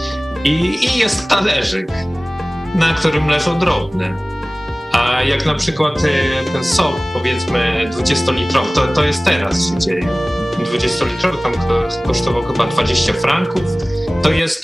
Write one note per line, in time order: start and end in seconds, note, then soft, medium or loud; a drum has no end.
0.00 0.57 C2 medium
0.00 0.11 C3 soft
0.00 0.11 G3 medium
0.00 0.12 C4 soft
0.00 0.10 D4 medium
0.00 0.37 D5 loud
0.10 0.35 C4 soft
0.10 0.36 D4 soft
0.10 0.35 G4 soft
0.10 shaker soft
0.23 shaker soft
0.35 0.86 G3 medium
0.35 0.87 C4 medium
0.35 0.87 D4 medium
0.35 0.87 G4 medium
0.35 0.61 C5 loud
0.35 cross-stick loud
0.35 shaker medium
0.48 shaker soft
0.61 1.08 D2 medium
0.61 0.89 A4 medium
0.61 kick medium
0.61 shaker medium
0.74 shaker soft
0.86 1.12 C3 medium
0.86 1.12 G3 medium
0.86 1.13 C4 medium
0.86 1.12 D4 medium
0.86 1.63 G4 medium
0.86 1.10 G4 medium
0.86 kick loud
0.86 shaker medium
0.99 shaker soft
1.12 1.59 C2 medium
1.12 1.88 C4 soft
1.12 1.89 D4 soft
1.12 1.88 G4 soft
1.12 kick medium
1.25 cross-stick soft
1.25 shaker medium
1.37 cross-stick loud
1.37 shaker medium
1.50 shaker soft
1.63 kick medium
1.76 shaker medium
1.88 2.61 F1 loud
1.88 2.14 F3 medium
1.88 2.14 C4 medium
1.88 2.00 E4 medium
1.88 2.13 F4 medium
1.88 2.12 A4 medium
1.88 kick medium
1.88 shaker medium
2.01 shaker soft
2.13 2.38 C4 soft
2.13 2.39 F4 soft
2.13 2.67 G4 medium
2.13 2.39 A4 soft
2.13 shaker medium
2.26 shaker medium
2.38 2.88 F3 medium
2.38 2.89 C4 medium
2.38 2.90 F4 medium
2.38 2.90 A4 medium
2.38 cross-stick medium
2.38 shaker medium
2.51 shaker soft
2.65 3.12 A1 medium
2.65 3.18 A4 loud
2.65 shaker medium
2.78 shaker soft
2.89 3.15 F3 medium
2.89 3.16 C4 medium
2.89 3.15 F4 medium
2.89 3.14 A4 medium
2.89 kick loud
2.89 shaker medium
3.03 shaker medium
3.15 3.63 C2 medium
3.15 3.66 C4 soft
3.15 3.66 F4 soft
3.15 3.67 G4 medium
3.15 3.65 A4 soft
3.15 kick medium
3.29 cross-stick soft
3.29 shaker medium
3.41 cross-stick loud
3.41 shaker medium
3.54 shaker soft
3.66 3.90 G1 medium
3.66 4.44 G2 soft
3.66 4.43 D3 soft
3.66 4.41 G3 medium
3.66 4.42 A#3 medium
3.66 4.43 D4 medium
3.66 4.43 G4 medium
3.66 3.79 A4 loud
3.66 kick loud
3.79 shaker medium
3.92 4.64 G1 medium
3.92 5.67 A#4 medium
3.92 shaker medium
4.04 shaker soft
4.18 shaker medium
4.30 shaker medium
4.42 4.93 G3 medium
4.42 4.93 A#3 medium
4.42 4.94 D4 medium
4.42 4.94 G4 medium
4.42 cross-stick loud
4.42 shaker medium
4.55 shaker soft
4.68 5.15 A1 medium
4.68 kick medium
4.80 shaker soft
4.93 5.19 G2 medium
4.93 5.19 D3 medium
4.93 5.19 G3 medium
4.93 5.19 A#3 medium
4.93 5.18 D4 medium
4.93 5.17 G4 medium
4.93 kick medium
4.93 snare medium
4.93 shaker medium
5.07 snare soft
5.07 shaker soft
5.18 5.66 G1 medium
5.18 5.71 G3 soft
5.18 5.70 A#3 soft
5.18 5.69 D4 soft
5.18 5.68 G4 medium
5.18 high tom medium
5.18 shaker soft
5.32 high tom medium
5.32 shaker medium
5.44 mid tom medium
5.44 shaker medium
5.57 mid tom medium
5.57 shaker soft
5.69 5.94 G3 soft
5.69 5.95 A#3 soft
5.69 5.95 D4 soft
5.69 5.95 G4 soft
5.69 floor tom medium
5.69 shaker medium
5.83 floor tom medium
5.83 shaker medium
5.94 6.30 F2 loud
5.94 6.21 F3 medium
5.94 7.94 A3 medium
5.94 7.95 C4 medium
5.94 6.21 C4 medium
5.94 6.21 F4 medium
5.94 7.95 F4 medium
5.94 6.19 A4 medium
5.94 6.74 C5 loud
5.94 kick loud
5.94 crash medium
5.94 shaker medium
5.98 7.96 C5 medium
6.08 shaker soft
6.20 6.46 C4 soft
6.20 6.47 F4 medium
6.20 6.46 A4 medium
6.20 kick medium
6.20 shaker medium
6.33 6.57 F2 medium
6.33 shaker medium
6.46 6.96 F3 medium
6.46 6.97 C4 medium
6.46 6.98 F4 medium
6.46 6.98 A4 medium
6.46 snare loud
6.46 shaker medium
6.59 shaker soft
6.72 6.95 E2 loud
6.72 7.23 A4 loud
6.72 kick medium
6.84 shaker medium
6.97 7.44 F2 loud
6.97 7.22 F3 medium
6.97 7.23 C4 medium
6.97 7.22 F4 medium
6.97 7.21 A4 medium
6.97 kick loud
6.97 shaker medium
7.10 shaker medium
7.22 7.47 C4 soft
7.22 7.48 F4 soft
7.22 7.48 A4 medium
7.22 7.47 A4 loud
7.22 shaker medium
7.36 snare soft
7.36 shaker medium
7.47 7.71 C2 loud
7.47 7.73 F3 medium
7.47 7.73 C4 medium
7.47 7.72 F4 medium
7.47 7.72 G4 medium
7.47 7.71 A4 medium
7.47 snare loud
7.47 shaker medium
7.61 shaker medium
7.72 7.97 E2 loud
7.72 7.98 C4 soft
7.72 7.98 F4 medium
7.72 8.02 F4 medium
7.72 7.98 A4 medium
7.86 shaker medium
7.98 8.34 F2 medium
7.98 8.24 F3 medium
7.98 9.97 A3 medium
7.98 9.98 C4 medium
7.98 8.24 C4 medium
7.98 8.24 F4 medium
7.98 9.98 F4 medium
7.98 8.22 A4 loud
7.98 9.78 A4 loud
7.98 9.99 C5 medium
7.98 kick loud
7.98 shaker medium
8.11 shaker medium
8.24 8.49 C4 soft
8.24 8.49 F4 medium
8.24 8.49 A4 medium
8.24 shaker medium
8.36 8.60 F2 loud
8.36 shaker medium
8.49 9.00 F3 medium
8.49 9.00 C4 medium
8.49 9.02 F4 medium
8.49 9.01 A4 loud
8.49 snare loud
8.49 shaker medium
8.62 shaker soft
8.75 8.98 C2 loud
8.75 kick loud
8.87 shaker medium
9.00 9.47 F2 loud
9.00 9.26 F3 medium
9.00 9.26 C4 medium
9.00 9.26 F4 medium
9.00 9.24 A4 medium
9.00 kick loud
9.00 shaker medium
9.13 shaker medium
9.25 9.50 C4 medium
9.25 9.51 F4 medium
9.25 9.51 A4 medium
9.25 shaker medium
9.39 snare soft
9.39 shaker medium
9.50 9.74 D2 loud
9.50 9.76 F3 loud
9.50 9.77 C4 loud
9.50 9.77 F4 loud
9.50 9.75 A4 loud
9.50 snare loud
9.50 shaker medium
9.64 shaker soft
9.76 10.00 A1 medium
9.76 10.02 C4 soft
9.76 10.03 F4 medium
9.76 10.02 A4 medium
9.76 kick medium
9.89 shaker medium
10.00 10.37 A#1 medium
10.00 10.27 A#2 medium
10.00 10.27 D3 medium
10.00 10.27 F3 medium
10.00 12.00 A#3 medium
10.00 10.28 A#3 loud
10.00 12.01 D4 medium
10.00 10.27 D4 loud
10.00 12.01 F4 medium
10.00 10.25 A#4 medium
10.00 10.74 D5 loud
10.00 kick loud
10.00 shaker medium
10.04 12.02 D5 medium
10.14 shaker soft
10.26 10.52 F3 medium
10.26 10.52 A#3 medium
10.26 10.53 D4 medium
10.26 10.52 A#4 medium
10.26 kick loud
10.26 shaker medium
10.39 10.63 A#1 medium
10.39 shaker medium
10.52 11.03 A#2 medium
10.52 11.03 D3 medium
10.52 11.02 F3 medium
10.52 11.02 A#3 medium
10.52 11.03 D4 loud
10.52 11.04 A#4 medium
10.52 snare loud
10.52 shaker medium
10.65 shaker soft
10.78 11.01 A1 loud
10.78 11.26 A#4 loud
10.78 kick loud
10.90 shaker medium
11.02 11.50 A#1 loud
11.02 11.28 F3 medium
11.02 11.29 A#3 medium
11.02 11.28 D4 medium
11.02 11.27 A#4 medium
11.02 kick loud
11.02 shaker medium
11.16 shaker medium
11.28 11.53 F3 soft
11.28 11.54 A#3 medium
11.28 11.54 D4 medium
11.28 11.54 A#4 medium
11.28 11.54 A#4 loud
11.28 shaker medium
11.41 snare soft
11.41 shaker medium
11.53 11.77 F1 loud
11.53 11.79 A#2 medium
11.53 11.79 D3 medium
11.53 11.80 F3 medium
11.53 11.79 A#3 medium
11.53 11.78 D4 loud
11.53 11.84 G4 loud
11.53 11.77 A#4 medium
11.53 snare loud
11.53 shaker medium
11.66 shaker medium
11.78 12.02 A1 loud
11.78 12.04 F3 soft
11.78 12.05 A#3 soft
11.78 12.05 D4 soft
11.78 12.06 F4 loud
11.78 12.04 A#4 medium
11.92 shaker medium
12.03 12.40 A#1 loud
12.03 12.30 A#2 medium
12.03 12.30 D3 medium
12.03 12.30 F3 medium
12.03 14.03 A#3 medium
12.03 12.30 A#3 medium
12.03 14.03 D4 medium
12.03 12.30 D4 medium
12.03 14.04 F4 medium
12.03 12.28 A#4 loud
12.03 kick loud
12.03 shaker medium
12.07 13.80 A4 medium
12.07 14.05 D5 medium
12.17 shaker medium
12.29 12.55 F3 medium
12.29 12.55 A#3 soft
12.29 12.56 D4 medium
12.29 12.55 A#4 medium
12.29 kick medium
12.29 shaker medium
12.42 12.66 A#1 medium
12.42 shaker medium
12.54 13.06 A#2 medium
12.54 13.06 D3 medium
12.54 13.05 F3 medium
12.54 13.05 A#3 medium
12.54 13.07 D4 medium
12.54 snare loud
12.54 shaker medium
12.67 shaker soft
12.81 13.04 F1 loud
12.81 kick loud
12.81 shaker medium
12.93 shaker medium
13.06 13.53 A#1 loud
13.06 13.31 F3 medium
13.06 13.32 A#3 medium
13.06 13.31 D4 medium
13.06 13.30 A#4 medium
13.06 kick loud
13.06 shaker medium
13.19 shaker medium
13.31 13.56 F3 medium
13.31 13.57 A#3 medium
13.31 13.57 D4 medium
13.31 13.57 A#4 medium
13.45 snare soft
13.45 shaker medium
13.56 13.80 G1 medium
13.56 13.82 A#2 medium
13.56 13.82 D3 loud
13.56 13.82 F3 loud
13.56 13.83 A#3 loud
13.56 13.82 D4 loud
13.56 13.80 A#4 loud
13.56 snare loud
13.56 shaker medium
13.70 shaker medium
13.81 14.06 G1 medium
13.81 14.06 F3 soft
13.81 14.08 A#3 medium
13.81 14.08 D4 medium
13.81 14.07 A#4 medium
13.81 kick medium
13.95 shaker medium
14.06 14.40 F1 medium
14.06 14.33 F3 medium
14.06 14.40 A3 medium
14.06 14.33 C4 medium
14.06 14.40 D#4 medium
14.06 14.33 D#4 medium
14.06 14.40 F4 medium
14.06 14.31 A4 medium
14.06 14.40 C5 loud
14.06 14.40 C5 medium
14.06 kick loud
14.06 shaker medium
14.20 shaker soft
14.33 14.40 C4 soft
14.33 14.40 D#4 medium
14.33 14.40 A4 medium
14.33 kick loud
14.33 shaker medium